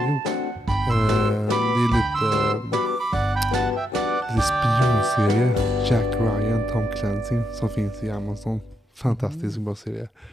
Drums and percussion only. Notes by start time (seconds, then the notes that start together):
0.26 snare, closed hi-hat
0.67 kick, closed hi-hat
1.09 snare, closed hi-hat
1.50 snare, closed hi-hat
1.91 kick, closed hi-hat
2.32 snare, closed hi-hat
2.73 snare, closed hi-hat
3.13 kick, closed hi-hat
3.53 snare, closed hi-hat
3.95 snare, closed hi-hat
4.37 kick, closed hi-hat
4.81 snare, closed hi-hat
5.30 snare, closed hi-hat
5.56 kick, crash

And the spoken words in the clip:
Jo, eh, det är lite... eh, lite spionserie. Jack Ryan, Tom Clancy, som finns i Amazon. Fantastisk Mm. bra serie.